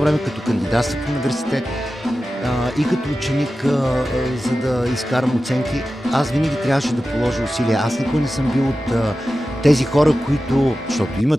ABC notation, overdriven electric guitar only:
X:1
M:4/4
L:1/8
Q:1/4=150
K:Am
V:1 name="Overdriven electric guitar"
[G,G] A,, A,, [D,D] [D,D] [E,E]2 [G,G] | [A,,A,] A,, A,, [G,,G,] [A,,A,] A,, [A,A] [G,G]- | [G,G] A,, A,, [D,D] [A,,A,] A,, [C,C] A,, | [A,,A,] A,, A,, [G,,G,] [A,,A,] A,, [A,A] [G,G]- |
[G,G] A,, A,, [D,D] [D,D] [E,E]2 [G,G] | [A,,E,A,CE] [A,CE] [E,A,CE] [A,CE]2 [A,CE] [A,,E,A,CE]2 | [A,,E,A,CE] [A,CE] [E,A,CE] [A,CE]2 [A,CE] [A,,E,A,CE]2 |]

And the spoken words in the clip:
време като кандидатствах в университет и като ученик, за да изкарам оценки, аз винаги трябваше да положа усилия. Аз никога не съм бил от тези хора, които, защото има